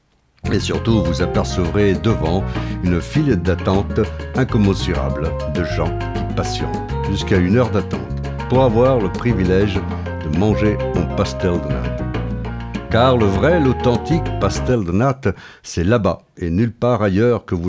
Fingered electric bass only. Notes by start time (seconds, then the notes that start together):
0.44 F1
0.89 C2
1.34 C2
2.10 B1
2.40 B1
2.55 A#1
3.30 F2
3.74 D#2
4.50 G#1
4.80 C2
4.95 C#2
5.70 G#1
6.15 G#1
6.90 C#2
7.20 D#2
7.34 F#2
8.10 C#2
8.54 G1
9.29 C2
9.60 E2
9.75 F2
10.49 C2
10.94 C2
11.70 B1
12.00 B1
12.15 A#1
12.90 F2
13.34 D#2
14.11 G#1
14.41 C2
14.55 C#2